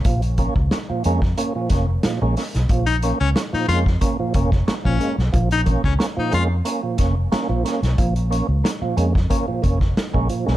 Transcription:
<<
  \new Staff \with { instrumentName = "Baritone saxophone" } { \time 4/4 \key bes \minor \tempo 4 = 91 r1 | r16 ees'16 r16 des'16 r16 ees'16 f'16 r4. des'8 r16 | r16 ees'16 r16 des'16 r16 ees'16 f'16 r2 r16 | r1 | }
  \new Staff \with { instrumentName = "Tonewheel organ" } { \time 4/4 \key bes \minor <bes, f>16 r16 <bes des'>16 r16 <bes des'>16 <bes, f>16 <aes bes des'>16 r16 <bes des'>16 <bes, f>16 <bes des'>16 r16 <bes, f>16 <aes bes des'>16 <bes des'>16 r16 | <bes, f>16 r16 <bes des'>16 r16 <bes des'>16 <bes, f>16 <aes bes des'>16 r16 <bes des'>16 <bes, f>16 <bes des'>16 r16 <bes des'>16 <bes, f>16 <aes bes des'>16 r16 | <bes, f>16 r16 <bes des'>16 r16 <bes des'>16 <bes, f>16 <aes bes des'>16 r16 <bes des'>16 <bes, f>16 <bes des'>16 r16 <bes des'>16 <bes, f>16 <bes des'>16 r16 | <bes, f>16 r16 <bes des'>16 r16 <bes des'>16 <bes, f>16 <aes bes des'>16 r16 <bes des'>16 <bes, f>16 <bes des'>16 r8 <aes bes des'>16 <bes, f>16 <aes bes des'>16 | }
  \new Staff \with { instrumentName = "Fingered electric bass" } { \clef bass \time 4/4 \key bes \minor bes,,8. des,16 r8 f,8 r8 f,,8 r16 bes,,16 r16 ces,16 | bes,,8. des,16 r8 f,8 r8 f,,8 r16 bes,,16 r16 ces,16 | bes,,8. des,16 r8 f,8 r8 f,,8 r16 bes,,16 r16 ces,16 | bes,,8. des,16 r8 f,8 r8 f,,8 r16 bes,,16 r16 ces,16 | }
  \new DrumStaff \with { instrumentName = "Drums" } \drummode { \time 4/4 <hh bd>16 hh16 <hh bd>16 bd16 <hh sn>8 hh16 <bd sn>16 hh8 <hh bd sn>8 <hh sn>8 <hho sn>16 <hh sn>16 | <hh bd>16 hh16 hh8 <hh sn>8 hh16 <bd sn>16 <hh bd>8 <hh bd>16 <bd sn>16 <hh sn>16 bd16 hh16 sn16 | <hh bd>16 hh16 <hh bd>16 bd16 <hh sn>8 hh8 hh8 <hh bd sn>8 <hh sn>8 <hh sn>16 <hh sn>16 | <hh bd>16 hh16 hh8 <hh sn>8 hh16 <bd sn>16 <hh bd>8 <hh bd>16 <bd sn>16 <hh sn>16 bd16 hh16 sn16 | }
>>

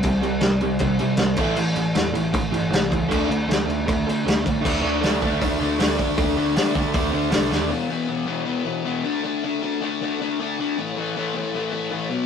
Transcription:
<<
  \new Staff \with { instrumentName = "Overdriven electric guitar" } { \clef bass \time 4/4 \key d \mixolydian \tempo 4 = 157 <c g>8 <c g>8 <c g>8 <c g>8 <c g>8 <c g>8 <c g>8 <a, e a>8 | <a, e>8 <a, e>8 <a, e>8 <a, e>8 <a, e>8 <a, e>8 <a, e>8 <a, e>8 | <d a d'>8 <d a>8 <d a>8 <d a>8 <d a>8 <d a>8 <d a>8 <d a>8 | <d a d'>8 <d a d'>8 <d a d'>8 <d a d'>8 <d a d'>8 <d a d'>8 <d a d'>8 <d a d'>8 |
<d a d'>8 <d a d'>8 <d a d'>8 <d a d'>8 <d a d'>8 <d a d'>8 <d a d'>8 <d a d'>8 | r1 | r1 | r1 | }
  \new Staff \with { instrumentName = "Overdriven electric guitar" } { \clef bass \time 4/4 \key d \mixolydian <c g>8 <c g>8 <c g>8 <c g>8 <c g>8 <c g>8 <c g>8 <a, e a>8 | <a, e>8 <a, e>8 <a, e>8 <a, e>8 <a, e>8 <a, e>8 <a, e>8 <a, e>8 | <d a d'>8 <d a>8 <d a>8 <d a>8 <d a>8 <d a>8 <d a>8 <d a>8 | <d a d'>8 <d a d'>8 <d a d'>8 <d a d'>8 <d a d'>8 <d a d'>8 <d a d'>8 <d a d'>8 |
<d a d'>8 <d a d'>8 <d a d'>8 <d a d'>8 <d a d'>8 <d a d'>8 <d a d'>8 <d a d'>8 | <e, b, e>8 <e, b, e>8 <e, b, e>8 <e, b, e>8 <e, b, e>8 <e, b, e>8 <e, b, e>8 <d a d'>8 | <d a d'>8 <d a d'>8 <d a d'>8 <d a d'>8 <d a d'>8 <d a d'>8 <d a d'>8 <d a d'>8 | <a, e a>8 <a, e a>8 <a, e a>8 <a, e a>8 <a, e a>8 <a, e a>8 <a, e a>8 <b, fis b>8 | }
  \new Staff \with { instrumentName = "Picked electric bass" } { \clef bass \time 4/4 \key d \mixolydian c,8 c,8 c,8 c,8 c,8 c8 c,8 a,,8 | a,,8 a,,8 e,8 a,,8 a,,8 g,,8 c,8 cis,8 | d,8 d,8 d,8 d,8 d,8 d8 d,8 a,8 | d,8 d,8 d,8 d,8 d,8 d,8 d,8 d,8 |
d,8 d,8 d,4 d,8 d,8 c,8 dis,8 | r1 | r1 | r1 | }
  \new DrumStaff \with { instrumentName = "Drums" } \drummode { \time 4/4 <cymc bd>8 cymc8 <cymc sn>8 cymc8 <cymc bd>8 cymc8 <cymc sn>8 <cymc bd>8 | cymc8 cymc8 <cymc sn>8 cymc8 <cymc bd>8 cymc8 <cymc sn>8 <cymc bd>8 | <cymc bd>8 cymc8 <cymc sn>8 cymc8 <cymc bd>8 cymc8 <cymc sn>8 <cymc bd>8 | <cymc bd>4 <hho sn>8 bd8 <hho bd>4 <hho sn>8 bd8 |
<hho bd>4 <hho sn>8 bd8 <hho bd>4 <hho sn>8 sn8 | r4 r4 r4 r4 | r4 r4 r4 r4 | r4 r4 r4 r4 | }
>>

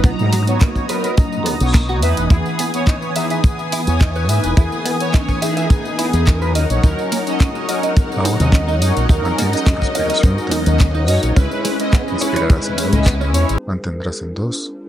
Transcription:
<<
  \new Staff \with { instrumentName = "String section" } { \time 4/4 \key dis \phrygian \tempo 4 = 106 << { fis'2.~ fis'8 <e b' gis''>8~ | <e b' gis''>1~ | <e b' gis''>2.~ <e b' gis''>8 <dis' ais' fis''>8~ | <dis' ais' fis''>1~ |
<dis' ais' fis''>1 | <cis' e' gis'>1 | } \\ { dis'''1~ | dis'''1~ | dis'''2.~ dis'''8 cis''8~ | cis''2.~ cis''8 dis''8~ |
dis''1 | b'1 | } >> }
  \new Staff \with { instrumentName = "Clean electric guitar" } { \time 4/4 \key dis \phrygian b16 r16 fis16 r16 ais16 r16 b'16 b'16 r8 b16 r16 ais16 fis'16 e''16 r16 | e'16 r16 b16 r16 dis'16 r16 e''16 e''16 r8 e'16 r16 dis'16 b'16 e''16 r16 | e'16 r16 b16 r16 dis'16 r16 e''16 e''16 r8 e'16 r16 dis'16 b'16 dis''16 r16 | dis'16 r16 ais16 r16 cis'16 r16 dis''16 dis''16 r8 dis'16 r16 cis'16 dis'16 dis''16 r16 |
dis'16 r16 ais16 r16 cis'16 r16 dis''16 dis''16 r8 dis'16 r16 cis'16 dis'16 dis''16 r16 | cis'16 r16 gis16 r16 b16 r16 cis''16 cis''16 r8 cis'16 r16 b16 cis'16 cis''16 r16 | }
  \new Staff \with { instrumentName = "Analog polysynth" } { \time 4/4 \key dis \phrygian <fis dis' ais''>8. <fis b dis' cis''>8. <fis b dis' ais'>8 <fis dis' ais''>8. <fis b dis' cis''>8. <e b dis' b'>8 | <e b gis'>8. <e b cis''>8. <e b dis' gis'>8 <e b gis'>8. <e b cis''>8. <e b dis' b'>8 | <e b gis'>8. <e b cis''>8. <e b dis' gis'>8 <e b dis' gis'>8 <e b dis' gis'>16 <e b dis' gis'>16 <fis cis' dis' ais'>8. <fis cis' dis' cis''>16 | <fis cis' dis' ais'>8. <fis cis' dis' dis''>8. <fis cis' dis' ais'>8 <fis cis' dis' ais'>8. <fis cis' dis' dis''>8. <fis cis' dis' cis''>8 |
<fis cis' dis' ais'>8. <fis cis' dis' dis''>8. <fis cis' dis' ais'>8 <fis cis' dis' ais'>8. <fis cis' dis' dis''>8. <fis cis' dis' cis''>8 | <gis cis' e' b'>8. <gis cis' e' dis''>8. <gis cis' e' b'>8 <gis cis' b'>8. <gis cis' e' dis''>8. <gis cis' e' cis''>8 | }
  \new Staff \with { instrumentName = "Fingered electric bass" } { \clef bass \time 4/4 \key dis \phrygian b,,16 r2 r8 b,,8. e,16 e,,16 | e,16 r2 r8 e,8. gis,16 e,,16 | e,16 r2 r8 e,8. dis,16 ais,,16 | dis,16 r2 r8 dis,8. fis,16 ais,,16 |
dis,16 r2 r8 dis,8. fis,16 ais,,16 | cis,16 r2 r8 cis,8. e,16 gis,,16 | }
  \new DrumStaff \with { instrumentName = "Drums" } \drummode { \time 4/4 <hh bd tamb>16 tamb16 <hho tamb>16 <hh tamb>16 <hc hh bd tamb>16 <bd tamb>16 <hho tamb>16 <hh tamb>16 <hh bd tamb>16 tamb16 <hho tamb>16 <hh tamb>16 <hc hh bd tamb>16 tamb16 <hho tamb>16 <hh tamb>16 | <hh bd tamb>16 tamb16 <hho tamb>16 <hh tamb>16 <hc hh bd tamb>16 tamb16 <hho tamb>16 <hh tamb>16 <hh bd tamb>16 tamb16 <hho tamb>16 <hh tamb>16 <hc hh bd tamb>16 tamb16 <hho tamb>16 <hh tamb>16 | <hh bd tamb>16 tamb16 <hho tamb>16 <hh tamb>16 <hc hh bd tamb>16 <bd tamb>16 <hho tamb>16 <hh tamb>16 <hh bd tamb>16 tamb16 <hho tamb>16 <hh tamb>16 <hc hh bd tamb>16 tamb16 <hho tamb>16 <hh tamb>16 | <hh bd tamb>16 tamb16 <hho tamb>16 <hh tamb>16 <hc hh bd tamb>16 tamb16 <hho tamb>16 <hh tamb>16 <hh bd tamb>16 tamb16 <hho tamb>16 <hh tamb>16 <hc hh bd tamb>16 tamb16 <hho tamb>16 <hh tamb>16 |
<hh bd tamb>16 tamb16 <hho tamb>16 <hh tamb>16 <hc hh bd tamb>16 <bd tamb>16 <hho tamb>16 <hh tamb>16 <hh bd tamb>16 tamb16 <hho tamb>16 <hh tamb>16 <hc hh bd tamb>16 tamb16 <hho tamb>16 <hh tamb>16 | <hh bd tamb>16 tamb16 <hho tamb>16 <hh tamb>16 <hc hh bd tamb>16 tamb16 <hho tamb>16 <hh tamb>16 <hh bd tamb>16 tamb16 <hho tamb>16 <hh tamb>16 <hc hh bd tamb>16 tamb16 <hho tamb>16 <hh tamb>16 | }
>>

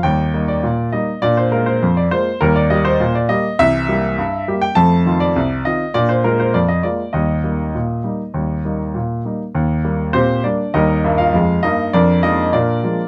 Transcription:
<<
  \new Staff \with { instrumentName = "Upright piano" } { \time 2/4 \key ees \major \tempo 4 = 101 g''8. d''8. ees''8 | d''16 c''16 bes'16 c''8 d''16 c''8 | bes'16 d''16 ees''16 c''8 d''16 ees''8 | e''4.~ e''16 g''16 |
a''8. d''8. ees''8 | d''16 c''16 bes'16 c''16 d''16 ees''16 d''8 | ees''2~ | ees''4. r8 |
r4 <c' g' c''>8 <d' d''>8 | <ees' bes' ees''>8. <f' f''>8. <ees' ees''>8 | <d' bes' d''>8 <ees' ees''>8 <d' bes' d''>4 | }
  \new Staff \with { instrumentName = "Upright piano" } { \clef bass \time 2/4 \key ees \major <ees, g>8 <g bes ees'>8 bes,8 <g bes ees'>8 | <bes, d'>8 <aes bes f'>8 f,8 <aes bes f'>8 | <ees, g>8 <g bes g'>8 bes,8 <g bes g'>8 | <c, e>8 <g bes g'>8 g,8 <g bes g'>8 |
<f, a>8 <ees c' f'>8 c,8 <ees c' f'>8 | <bes, d'>8 <aes bes f'>8 f,8 <aes bes f'>8 | <ees, g>8 <g bes ees'>8 bes,8 <g bes ees'>8 | <ees, g>8 <g bes ees'>8 bes,8 <g bes ees'>8 |
ees,8 <g bes>8 bes,8 <g bes>8 | <ees, g>8 <g, bes>8 <f, aes>8 <g, bes>8 | f,8 <f aes bes>8 bes,8 <f aes bes>8 | }
>>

